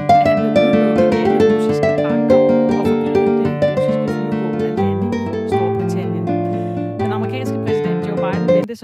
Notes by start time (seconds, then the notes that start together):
Already playing: D3
0.09 F5
0.15 D4
0.25 E5
0.37 A3
0.56 F4 D5
0.73 A3
0.96 F4 C5
1.12 A3 A#4
1.25 G4
1.30 D4
1.40 A4
1.49 A3
1.69 D3
1.83 E5
1.89 D4
1.98 D5
2.09 A#3
2.30 G4 C5
2.49 A#3
2.69 G4 A#4
2.85 A#3 A4
3.06 D4
3.15 G4
3.26 A#3
3.45 D3
3.62 D5
3.68 D4
3.77 C5
3.88 A3
4.08 F4 A#4
4.32 A3
4.53 F4
4.59 A4
4.77 G2 G4
5.01 A#3
5.12 A#4
5.26 A#3 E4
5.33 A4
5.52 A2 G4
5.79 F3
6.02 A3
6.27 D4 F4
6.53 A3
6.77 D4
6.99 A2 G4
7.23 A3
7.45 A3 C#4
7.67 D3 A4
7.84 F3
8.02 F3 D4
8.17 D4 C5
8.33 F3 A#4
8.48 D4 C5